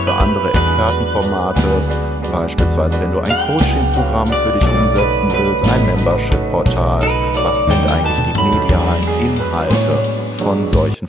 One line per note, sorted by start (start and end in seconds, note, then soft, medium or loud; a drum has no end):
0.00 0.51 F#2 medium
0.00 0.50 B3 medium
0.00 0.51 C#4 medium
0.00 0.11 E4 medium
0.00 0.50 E4 medium
0.00 0.12 G4 medium
0.00 0.50 G4 medium
0.00 0.12 B4 medium
0.00 0.12 C#5 medium
0.07 0.55 B4 medium
0.18 0.45 E4 medium
0.18 0.45 G4 soft
0.18 0.45 B4 soft
0.18 0.46 E5 medium
0.18 kick medium
0.18 closed hi-hat medium
0.53 1.53 E2 medium
0.53 0.75 E3 medium
0.53 0.89 G3 medium
0.53 0.89 A3 medium
0.53 0.75 B3 medium
0.53 0.89 C4 medium
0.53 0.76 D4 medium
0.53 0.89 D#4 medium
0.53 0.79 F#4 medium
0.53 0.80 G#4 medium
0.53 0.76 G#4 medium
0.53 0.80 B4 medium
0.53 1.87 B4 medium
0.53 0.81 D5 medium
0.53 kick loud
0.53 closed hi-hat medium
0.87 4.59 F#3 medium
0.87 4.60 G#3 medium
0.87 4.59 B3 medium
0.87 4.59 D4 medium
0.87 1.13 F#4 soft
0.87 1.14 G#4 soft
0.87 1.14 B4 soft
0.87 1.15 D5 medium
0.87 closed hi-hat medium
1.21 1.47 F#4 soft
1.21 1.48 G#4 soft
1.21 1.48 B4 soft
1.21 1.48 D5 medium
1.21 closed hi-hat medium
1.54 2.55 D2 medium
1.54 1.78 D4 medium
1.54 1.81 F#4 medium
1.54 1.82 G#4 medium
1.54 1.77 G#4 medium
1.54 1.82 B4 medium
1.54 1.82 D5 medium
1.54 closed hi-hat medium
1.59 1.78 E3 medium
1.59 1.78 B3 medium
1.59 snare medium
1.88 2.15 F#4 medium
1.88 2.15 G#4 medium
1.88 2.16 B4 medium
1.88 2.16 D5 medium
1.88 closed hi-hat medium
2.22 2.49 F#4 medium
2.22 2.49 G#4 medium
2.22 2.49 B4 medium
2.22 2.49 D5 medium
2.22 closed hi-hat medium
2.58 3.57 E2 medium
2.58 2.84 F#4 medium
2.58 2.84 G#4 medium
2.58 2.84 B4 medium
2.58 2.85 D5 medium
2.58 kick loud
2.58 closed hi-hat medium
2.91 3.17 F#4 medium
2.91 3.18 G#4 medium
2.91 3.18 B4 medium
2.91 3.18 D5 medium
2.91 closed hi-hat medium
3.26 3.52 F#4 medium
3.26 3.52 G#4 soft
3.26 3.52 B4 soft
3.26 3.53 D5 medium
3.26 closed hi-hat medium
3.30 4.01 G5 medium
3.58 4.59 C#2 medium
3.58 3.82 B3 medium
3.58 3.82 D4 medium
3.58 3.86 F#4 soft
3.58 3.86 G#4 soft
3.58 3.81 G#4 medium
3.58 3.86 B4 soft
3.58 3.86 D5 medium
3.58 snare loud
3.58 closed hi-hat medium
3.63 3.82 E3 medium
3.93 4.20 F#4 medium
3.93 4.20 G#4 medium
3.93 4.20 B4 medium
3.93 4.21 C#5 medium
3.93 closed hi-hat medium
4.01 4.27 F5 medium
4.26 4.54 F#4 soft
4.26 4.54 G#4 soft
4.26 4.54 B4 soft
4.26 4.55 D5 medium
4.26 closed hi-hat medium
4.32 4.63 D5 medium
4.60 5.61 B1 medium
4.60 4.82 B2 medium
4.60 4.83 F#3 medium
4.60 4.97 G3 medium
4.60 4.83 A3 medium
4.60 4.97 A#3 medium
4.60 4.96 D4 medium
4.60 4.87 D#4 medium
4.60 4.84 D#4 medium
4.60 4.96 E4 medium
4.60 4.88 F#4 medium
4.60 4.88 A4 medium
4.60 4.88 C#5 medium
4.60 kick loud
4.60 closed hi-hat medium
4.67 4.98 D5 medium
4.96 8.66 C#3 medium
4.96 8.66 F#3 medium
4.96 8.35 A3 medium
4.96 8.66 D#4 medium
4.96 5.22 D#4 soft
4.96 5.22 F#4 soft
4.96 5.22 A4 soft
4.96 5.30 B4 medium
4.96 5.23 C#5 medium
4.96 closed hi-hat medium
5.29 5.55 D#4 soft
5.29 5.56 F#4 soft
5.29 5.56 A4 soft
5.29 5.56 C#5 medium
5.29 closed hi-hat soft
5.34 6.64 B4 medium
5.63 6.63 A1 medium
5.63 5.86 F#3 medium
5.63 5.85 A3 medium
5.63 5.89 D#4 medium
5.63 5.85 D#4 medium
5.63 5.90 F#4 soft
5.63 5.90 A4 soft
5.63 5.90 C#5 medium
5.63 snare medium
5.63 closed hi-hat medium
5.67 5.86 B2 medium
5.96 6.22 D#4 medium
5.96 6.23 F#4 soft
5.96 6.23 A4 soft
5.96 6.23 B4 medium
5.96 closed hi-hat medium
6.29 6.56 D#4 medium
6.29 6.57 F#4 medium
6.29 6.57 A4 medium
6.29 6.57 C#5 medium
6.29 kick medium
6.29 closed hi-hat medium
6.65 7.65 B1 medium
6.65 6.91 D#4 medium
6.65 6.91 F#4 medium
6.65 6.92 A4 medium
6.65 6.92 C#5 medium
6.65 kick loud
6.65 closed hi-hat medium
6.69 snare soft
6.99 7.25 D#4 medium
6.99 7.26 F#4 soft
6.99 7.26 A4 soft
6.99 7.35 B4 medium
6.99 7.26 D#5 medium
6.99 closed hi-hat medium
7.33 7.59 D#4 medium
7.33 7.60 F#4 soft
7.33 7.60 A4 soft
7.33 7.60 C#5 medium
7.33 7.69 D5 medium
7.33 closed hi-hat medium
7.67 8.67 D#2 medium
7.67 7.89 B2 soft
7.67 7.89 F#3 medium
7.67 7.89 A3 medium
7.67 7.93 D#4 soft
7.67 7.88 D#4 medium
7.67 7.93 F#4 soft
7.67 7.94 A4 soft
7.67 7.94 C#5 medium
7.67 8.02 G5 medium
7.67 snare medium
7.86 snare medium
8.02 8.27 D#4 medium
8.02 8.28 F#4 soft
8.02 8.28 A4 soft
8.02 8.28 B4 medium
8.02 8.37 A5 medium
8.18 mid tom medium
8.35 8.61 A3 medium
8.35 8.62 D#4 soft
8.35 8.62 F#4 soft
8.35 8.62 A4 soft
8.35 8.62 C#5 medium
8.35 8.70 B5 medium
8.35 mid tom medium
8.41 8.64 B3 medium
8.41 8.64 C4 medium
8.45 8.66 D4 medium
8.45 8.67 E4 medium
8.51 8.69 F4 medium
8.51 8.70 G4 medium
8.51 floor tom medium
8.57 8.72 A4 medium
8.57 8.73 B4 medium
8.62 8.74 C5 medium
8.62 8.76 D5 medium
8.67 9.69 E2 medium
8.67 8.91 E3 medium
8.67 10.94 F#3 medium
8.67 9.68 F#3 soft
8.67 10.94 G#3 medium
8.67 9.68 G#3 soft
8.67 10.94 B3 medium
8.67 10.94 D4 medium
8.67 9.68 D4 medium
8.67 kick loud
8.67 crash loud
8.72 8.91 B3 medium
8.72 8.92 D4 medium
8.72 8.92 G#4 medium
9.02 ride medium
9.07 9.39 G#4 medium
9.36 9.72 B4 medium
9.36 ride medium
9.69 10.70 A2 medium
9.69 9.93 E3 medium
9.69 9.93 B3 medium
9.69 9.92 D4 medium
9.69 9.92 G#4 medium
9.69 9.73 C5 soft
9.69 snare loud
9.69 ride medium
9.74 10.94 C#5 medium
10.04 ride medium
10.38 10.70 F#3 soft
10.38 10.71 G#3 soft
10.38 10.71 D4 soft
10.38 ride medium
10.73 10.94 G#2 medium
10.73 kick medium
10.73 snare soft
10.73 ride medium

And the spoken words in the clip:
für andere Expertenformate, Beispielsweise, wenn du ein Coaching-Programm für dich umsetzen willst, ein Membership-Portal, was sind eigentlich die medialen Inhalte von solchen